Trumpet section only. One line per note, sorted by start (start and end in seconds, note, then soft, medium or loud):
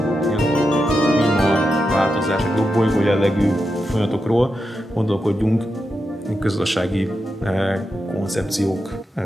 0.00 0.18 A4 loud
0.38 0.54 A#4 loud
0.55 0.63 C5 loud
0.72 0.80 D5 loud
0.88 1.19 D#5 loud
1.22 1.38 F5 loud
1.39 1.54 G5 loud
1.55 1.63 C5 loud
1.73 1.80 A#4 loud
1.89 2.20 C5 loud
2.22 2.38 A#4 loud
2.40 4.23 A4 medium
4.56 4.62 F5 soft
4.72 4.79 F5 soft
5.06 5.12 F5 soft
5.23 5.29 F5 soft
5.56 5.63 F5 soft
5.74 5.80 F5 soft
6.08 6.14 F5 soft
6.25 6.31 F5 soft
6.59 6.64 F5 soft
6.75 6.81 F5 soft
7.08 7.14 F5 soft
7.25 7.31 F5 soft
7.58 7.64 F5 soft
7.75 7.81 F5 soft
8.09 8.15 F5 medium
8.26 8.32 F5 soft
8.59 8.65 D#5 soft
8.76 8.82 D#5 soft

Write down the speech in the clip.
ilyen klímaváltozás, egy bolygó jellegű folyamatokról gondolkodjunk közösségi koncepciók